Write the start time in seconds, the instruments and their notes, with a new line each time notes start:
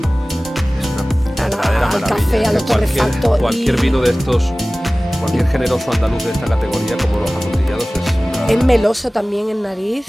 0.03 fingered electric bass C2, tine electric piano E3 C4 D4 B4, kick, closed hi-hat, cabasa
0.29 fingered electric bass E2, open hi-hat, cabasa
0.45 tine electric piano E3 C4 D4 C5, muted fingered electric bass stroke, closed hi-hat, cabasa
0.57 fingered electric bass C2, kick, clap, closed hi-hat, high conga, cabasa
0.83 tine electric piano E3 C4 D4 B4, open hi-hat, low conga, cabasa
0.98 closed hi-hat, cabasa
1.10 kick, closed hi-hat, cabasa
1.25 tine electric piano E3 C4 D4 C5, high conga
1.37 fingered electric bass C2, open hi-hat, cabasa
1.52 closed hi-hat, high bongo, cabasa
1.64 tine electric piano E3 C4 D4 B4, kick, clap, closed hi-hat, cabasa
1.79 fingered electric bass G1, high bongo
1.91 open hi-hat, cabasa
2.05 closed hi-hat, high bongo, high conga, low conga, cabasa
2.17 fingered electric bass C2, tine electric piano E3 C4 D4 B4, kick, closed hi-hat, cabasa
2.32 high bongo
2.44 fingered electric bass E2, open hi-hat, cabasa
2.59 tine electric piano E3 C4 D4 C5, muted fingered electric bass stroke, closed hi-hat, cabasa
2.71 fingered electric bass C2, kick, clap, closed hi-hat, high conga, cabasa
2.86 high bongo
2.97 tine electric piano E3 C4 D4 B4, open hi-hat, low conga, cabasa
3.13 closed hi-hat, cabasa
3.25 fingered electric bass C2, kick, closed hi-hat, cabasa
3.39 tine electric piano E3 C4 D4 C5, high bongo, high conga
3.52 open hi-hat, cabasa
3.66 fingered electric bass C2, closed hi-hat, cabasa
3.78 tine electric piano E3 C4 D4 B4, kick, clap, closed hi-hat, cabasa
3.94 fingered electric bass G1
4.05 fingered electric bass F2, tine electric piano F3 C4 E4 G4, open hi-hat, high bongo, cabasa
4.19 fingered electric bass C2, closed hi-hat, high conga, low conga, cabasa
4.26 soft synth lead G5
4.32 fingered electric bass F2, tine electric piano E3 F3 C4 A4, string section A3 C4 A4, soft synth lead F5, kick, closed hi-hat, cabasa
4.59 fingered electric bass A2, open hi-hat, cabasa
4.73 tine electric piano E3 F3 C4 C5, muted fingered electric bass stroke, closed hi-hat, cabasa
4.86 fingered electric bass F2, kick, clap, closed hi-hat, high conga, cabasa
5.12 tine electric piano F3 C4 E4 A4, open hi-hat, low conga, cabasa
5.27 closed hi-hat, cabasa
5.39 soft synth lead E5, kick, closed hi-hat, cabasa
5.53 tine electric piano F3 C4 E4 C5, high conga
5.66 fingered electric bass F2, open hi-hat, cabasa
5.80 closed hi-hat, high bongo, cabasa
5.92 tine electric piano F3 C4 E4 A4, kick, clap, closed hi-hat, cabasa
6.07 fingered electric bass F1, high bongo
6.20 open hi-hat, cabasa
6.34 closed hi-hat, high bongo, high conga, low conga, cabasa
6.46 fingered electric bass F2, tine electric piano F3 C4 E4 A4, soft synth lead C5, kick, closed hi-hat, cabasa
6.61 high bongo
6.72 fingered electric bass A2, open hi-hat, cabasa
6.87 tine electric piano F3 C4 E4 C5, muted fingered electric bass stroke, closed hi-hat, cabasa
7.00 fingered electric bass F2, kick, clap, closed hi-hat, high conga, cabasa
7.14 high bongo
7.26 tine electric piano F3 C4 E4 A4, open hi-hat, low conga, cabasa
7.41 closed hi-hat, cabasa
7.53 fingered electric bass F2, kick, closed hi-hat, cabasa
7.67 tine electric piano F3 C4 E4 C5, high bongo, high conga
7.79 open hi-hat, cabasa
7.95 fingered electric bass F2, closed hi-hat, cabasa
8.07 tine electric piano F3 C4 E4 A4, soft synth lead E5, kick, clap, closed hi-hat, cabasa
8.34 fingered electric bass A2, open hi-hat, high bongo, cabasa
8.48 closed hi-hat, high conga, low conga, cabasa
8.60 fingered electric bass F2, tine electric piano F3 C4 E4 A4, soft synth lead D5, kick, closed hi-hat, cabasa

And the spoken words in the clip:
Es una verdadera maravilla. Café, a los cualquier, cualquier vino de estos Cualquier generoso andaluz de esta categoría, como los amontillados, es una... Es meloso también en nariz.